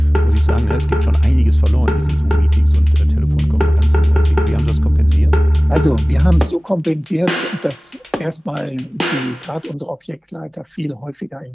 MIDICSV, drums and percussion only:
0, 0, Header, 1, 2, 480
1, 0, Start_track
1, 0, Tempo, 431655
1, 1370, Time_signature, 4, 2, 24, 8
1, 10829, End_track
2, 0, Start_track
2, 0, Title_t, "Drums"
2, 167, Note_on_c, 9, 37, 74
2, 167, Note_on_c, 9, 42, 53
2, 278, Note_off_c, 9, 37, 0
2, 278, Note_off_c, 9, 42, 0
2, 406, Note_on_c, 9, 42, 77
2, 517, Note_off_c, 9, 42, 0
2, 545, Note_on_c, 9, 37, 56
2, 645, Note_on_c, 9, 42, 53
2, 656, Note_off_c, 9, 37, 0
2, 756, Note_off_c, 9, 42, 0
2, 784, Note_on_c, 9, 37, 52
2, 888, Note_on_c, 9, 42, 75
2, 896, Note_off_c, 9, 37, 0
2, 999, Note_off_c, 9, 42, 0
2, 1026, Note_on_c, 9, 37, 68
2, 1128, Note_on_c, 9, 42, 51
2, 1137, Note_off_c, 9, 37, 0
2, 1240, Note_off_c, 9, 42, 0
2, 1266, Note_on_c, 9, 42, 52
2, 1367, Note_off_c, 9, 42, 0
2, 1367, Note_on_c, 9, 42, 80
2, 1478, Note_off_c, 9, 42, 0
2, 1846, Note_on_c, 9, 42, 78
2, 1958, Note_off_c, 9, 42, 0
2, 2088, Note_on_c, 9, 37, 74
2, 2088, Note_on_c, 9, 42, 53
2, 2199, Note_off_c, 9, 37, 0
2, 2199, Note_off_c, 9, 42, 0
2, 2328, Note_on_c, 9, 42, 77
2, 2439, Note_off_c, 9, 42, 0
2, 2568, Note_on_c, 9, 37, 55
2, 2568, Note_on_c, 9, 42, 54
2, 2679, Note_off_c, 9, 37, 0
2, 2679, Note_off_c, 9, 42, 0
2, 2808, Note_on_c, 9, 42, 77
2, 2919, Note_off_c, 9, 42, 0
2, 3050, Note_on_c, 9, 42, 53
2, 3161, Note_off_c, 9, 42, 0
2, 3187, Note_on_c, 9, 42, 54
2, 3290, Note_off_c, 9, 42, 0
2, 3290, Note_on_c, 9, 42, 79
2, 3401, Note_off_c, 9, 42, 0
2, 3770, Note_on_c, 9, 42, 79
2, 3881, Note_off_c, 9, 42, 0
2, 4009, Note_on_c, 9, 37, 75
2, 4009, Note_on_c, 9, 42, 53
2, 4121, Note_off_c, 9, 37, 0
2, 4121, Note_off_c, 9, 42, 0
2, 4250, Note_on_c, 9, 42, 78
2, 4361, Note_off_c, 9, 42, 0
2, 4387, Note_on_c, 9, 37, 59
2, 4489, Note_on_c, 9, 42, 52
2, 4498, Note_off_c, 9, 37, 0
2, 4600, Note_off_c, 9, 42, 0
2, 4627, Note_on_c, 9, 37, 56
2, 4729, Note_on_c, 9, 42, 77
2, 4738, Note_off_c, 9, 37, 0
2, 4840, Note_off_c, 9, 42, 0
2, 4865, Note_on_c, 9, 37, 75
2, 4967, Note_on_c, 9, 42, 52
2, 4976, Note_off_c, 9, 37, 0
2, 5078, Note_off_c, 9, 42, 0
2, 5103, Note_on_c, 9, 42, 52
2, 5205, Note_off_c, 9, 42, 0
2, 5205, Note_on_c, 9, 42, 77
2, 5317, Note_off_c, 9, 42, 0
2, 5687, Note_on_c, 9, 42, 74
2, 5799, Note_off_c, 9, 42, 0
2, 5929, Note_on_c, 9, 37, 80
2, 5929, Note_on_c, 9, 42, 52
2, 6040, Note_off_c, 9, 37, 0
2, 6040, Note_off_c, 9, 42, 0
2, 6169, Note_on_c, 9, 42, 72
2, 6280, Note_off_c, 9, 42, 0
2, 6408, Note_on_c, 9, 37, 63
2, 6408, Note_on_c, 9, 42, 51
2, 6520, Note_off_c, 9, 37, 0
2, 6520, Note_off_c, 9, 42, 0
2, 6648, Note_on_c, 9, 42, 75
2, 6760, Note_off_c, 9, 42, 0
2, 6889, Note_on_c, 9, 42, 50
2, 7000, Note_off_c, 9, 42, 0
2, 7028, Note_on_c, 9, 42, 51
2, 7130, Note_on_c, 9, 36, 115
2, 7131, Note_off_c, 9, 42, 0
2, 7131, Note_on_c, 9, 42, 82
2, 7241, Note_off_c, 9, 36, 0
2, 7243, Note_off_c, 9, 42, 0
2, 7612, Note_on_c, 9, 42, 81
2, 7723, Note_off_c, 9, 42, 0
2, 7851, Note_on_c, 9, 42, 56
2, 7962, Note_off_c, 9, 42, 0
2, 8090, Note_on_c, 9, 38, 115
2, 8090, Note_on_c, 9, 42, 80
2, 8201, Note_off_c, 9, 38, 0
2, 8201, Note_off_c, 9, 42, 0
2, 8330, Note_on_c, 9, 42, 54
2, 8441, Note_off_c, 9, 42, 0
2, 8569, Note_on_c, 9, 42, 77
2, 8680, Note_off_c, 9, 42, 0
2, 8811, Note_on_c, 9, 42, 53
2, 8922, Note_off_c, 9, 42, 0
2, 8948, Note_on_c, 9, 42, 54
2, 9049, Note_on_c, 9, 36, 115
2, 9050, Note_off_c, 9, 42, 0
2, 9050, Note_on_c, 9, 42, 81
2, 9160, Note_off_c, 9, 36, 0
2, 9161, Note_off_c, 9, 42, 0
2, 9528, Note_on_c, 9, 42, 80
2, 9639, Note_off_c, 9, 42, 0
2, 9770, Note_on_c, 9, 42, 54
2, 9881, Note_off_c, 9, 42, 0
2, 10009, Note_on_c, 9, 38, 117
2, 10009, Note_on_c, 9, 42, 80
2, 10120, Note_off_c, 9, 38, 0
2, 10120, Note_off_c, 9, 42, 0
2, 10249, Note_on_c, 9, 42, 55
2, 10360, Note_off_c, 9, 42, 0
2, 10488, Note_on_c, 9, 42, 80
2, 10599, Note_off_c, 9, 42, 0
2, 10728, Note_on_c, 9, 42, 54
2, 10829, Note_off_c, 9, 42, 0
2, 10829, End_track
0, 0, End_of_file